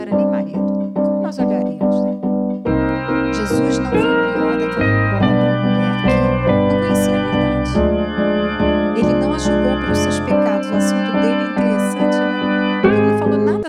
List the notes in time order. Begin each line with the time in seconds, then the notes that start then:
0.11 G3 C4 D4
0.54 G3 C4 D4
0.95 G3 C4 D4
1.39 G3 B3 D4
1.81 G3 B3 D4
2.23 G3 B3 D4
2.65 C2 G3 A#3 C4 D#4 A#4 C5
3.08 A#3 C4 D#4
3.50 C2 A#3 C4 D#4
3.92 A#1 A#3 C4 D#4 A#4
4.35 A#3 C4 D#4
4.76 G#1 A#3 C4 D#4
4.81 D#5
5.20 B1 B2 G3 B3 D4 G4 D5
5.63 G3 B3 D4
6.03 B1 G3 B3 D4
6.08 C5
6.46 G1 G3 B3 D4 B4
6.88 G3 B3 D4
7.32 C2 G3 B3 D4
7.74 D2 F3 G#3 D4 G#4 D5
8.17 F3 G#3 D4
8.59 D2 F3 G#3 D4
9.01 C2 F3 G#3 D4
9.44 F3 G#3 D4
9.87 F1 F3 G#3 D4
10.30 G3 C4 D4 C5
10.72 G3 C4 D4
11.13 G3 C4 D4
11.56 G3 B3 D4 B4
11.99 G3 B3 D4
12.41 G3 B3 D4
12.83 G#1 G#3 C4 G4 G#4
13.25 G#3 C4 G4